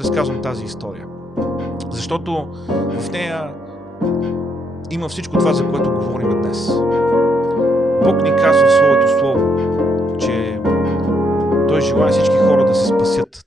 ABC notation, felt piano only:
X:1
M:6/8
L:1/8
Q:3/8=45
K:Fm
V:1 name="Felt piano"
[A,FGc]3 [B,DFc]3 | [B,DGd]3 [=A,EFc]3 | [A,FGc] [A,FGc] [A,FGB] [B,DFc] [B,DFd] [B,DFc] | [B,DGd] [B,DGd] [B,DGd] [=A,EFc] [A,EFc] [A,EFc] |
[A,DFB] [A,DFB] [A,DFA] [G,B,DB] [G,B,Dd] [G,B,DB] |]
V:2 name="Felt piano" clef=bass
[F,,,F,,]3 [F,,,F,,]3 | [G,,,G,,]3 [F,,,F,,]3 | [F,,,F,,]3 [F,,,F,,]3 | [G,,,G,,]3 [F,,,F,,]3 |
[F,,,F,,]3 [G,,,G,,]3 |]